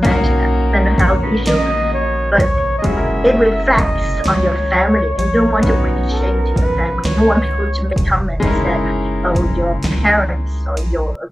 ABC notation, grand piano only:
X:1
M:6/8
L:1/8
Q:3/8=43
K:B
V:1 name="Grand piano"
[A,CDFA]6 | [G,CEFGA]6 | [B,CDFc]6 | [G,CDEA]6 |]